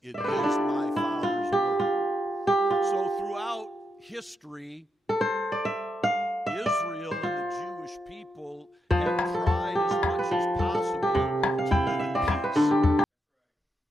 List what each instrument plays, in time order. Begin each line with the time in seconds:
0.14 kora D5 E5
0.20 kora B4 C5
0.28 kora G4 A4
0.36 kora E4 F4
0.43 kora D4
0.96 kora E4
1.23 kora F4
1.53 kora G4
1.80 kora F4
2.47 kora G4
2.70 kora F4
5.09 kora A4
5.21 kora C5
5.52 kora D5
5.65 kora E5
6.04 kora F5
6.46 kora E5
6.66 kora D5
7.11 kora C5
7.23 kora F4
8.91 kora F3 C5, calabash thump, calabash click
9.06 kora B4
9.19 calabash click
9.34 kora A4
9.47 kora A4, calabash thump, calabash click
9.75 kora G4
9.91 kora F4
10.03 calabash thump, calabash click
10.19 kora B4
10.31 kora F3
10.59 kora A4, calabash thump
10.74 kora A4
11.03 kora G4
11.15 kora C3, calabash thump, calabash click
11.43 calabash click
11.58 kora F5
11.71 kora E4 G5, calabash thump, calabash click
11.87 kora F5
11.99 kora E5
12.15 kora C4 D5
12.28 kora C5, calabash thump, calabash click
12.44 kora B4
12.56 kora D3 A4
12.71 kora G4
12.83 kora A4, calabash thump
12.99 kora F4 G4, calabash click